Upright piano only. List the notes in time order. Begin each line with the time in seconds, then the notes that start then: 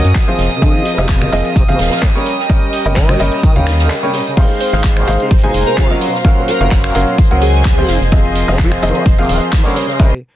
Already playing: F#3 C#4 F#4 A#4 F#5
0.28 F3 C4 F4 G#4 C5
0.62 F3 C4 F4 G#4 D#5
0.98 F3 C4 F4 G#4 D#5
1.32 F3 C4 F4 G#4 D#5
1.68 F3 C4 F4 G#4 F5
2.15 G3 C#4 G4 A#4 C#5
2.50 G3 C#4 G4 A#4 D#5
2.86 G3 C#4 G4 A#4 D#5
3.20 G3 C#4 G4 A#4 D#5
3.56 G3 C#4 G4 A#4 F5
4.03 G3 C#4 G4 A#4 C#5
4.37 G#3 D#4 G#4 C5 F5
4.73 G#3 D#4 G#4 C5 F5
5.08 G#3 D#4 G#4 C5 F5
5.43 G#3 D#4 G#4 C5 G#5
5.90 F#3 C#4 F#4 A#4 D#5
6.25 F#3 C#4 F#4 A#4 F5
6.61 F#3 C#4 F#4 A#4 F5
6.95 F#3 C#4 F#4 A#4 F5
7.31 F#3 C#4 F#4 A#4 F#5
7.78 F3 C4 F4 G#4 C5
8.12 F3 C4 F4 G#4 D#5
8.48 F3 C4 F4 G#4 D#5
8.82 F3 C4 F4 G#4 D#5
9.19 F3 C4 F4 G#4 F5
9.65 G3 C#4 G4 A#4 C#5
10.00 G3 C#4 G4 A#4 D#5